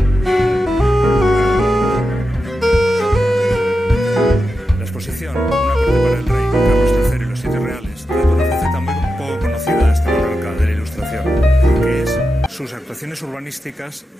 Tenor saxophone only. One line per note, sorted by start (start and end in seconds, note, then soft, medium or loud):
0.26 0.62 F#4 medium
0.67 0.82 E4 medium
0.81 1.24 G#4 loud
1.22 1.61 F#4 medium
1.60 1.97 G#4 medium
2.62 3.02 A#4 medium
3.00 3.17 G#4 medium
3.16 3.57 B4 loud
3.55 3.98 A#4 medium
3.96 4.33 B4 medium
5.51 5.77 C#5 medium
5.75 5.93 A#4 medium
5.91 6.15 B4 medium
6.15 6.31 D#4 soft
6.30 6.55 G4 medium
6.53 7.06 B4 medium